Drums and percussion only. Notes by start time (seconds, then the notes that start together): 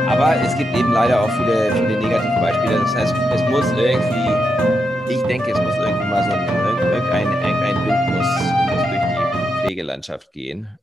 0.10 frame drum
0.26 riq
0.42 riq, frame drum
0.59 frame drum
0.74 riq, frame drum
0.90 frame drum
1.06 riq, frame drum
1.23 riq, frame drum
1.39 frame drum
1.70 riq, frame drum
2.03 frame drum
2.19 riq
2.34 riq, frame drum
2.52 frame drum
2.67 riq, frame drum
3.00 frame drum
3.15 riq
3.31 riq, frame drum
3.47 frame drum
3.61 riq, frame drum
3.94 frame drum
4.10 riq
4.26 riq, frame drum
4.59 riq, frame drum
5.07 riq, frame drum
5.24 frame drum
5.38 riq, frame drum
5.55 frame drum
5.71 frame drum
5.86 frame drum
6.02 frame drum
6.17 frame drum
6.34 frame drum
6.48 frame drum
6.66 frame drum
6.82 frame drum
6.99 frame drum
7.13 frame drum
7.29 frame drum
7.44 frame drum
7.59 frame drum
7.76 frame drum
7.92 frame drum
8.08 frame drum
8.24 frame drum
8.40 frame drum
8.72 frame drum
8.88 frame drum
9.03 frame drum
9.34 frame drum
9.51 frame drum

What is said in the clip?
Aber es gibt eben leider auch viele, viele Negativbeispiele. Das heißt, es muss irgendwie, ich denke, es muss irgendwie mal so ein, irgendein, irgendein Wind muss, muss durch die Pflegelandschaft gehen.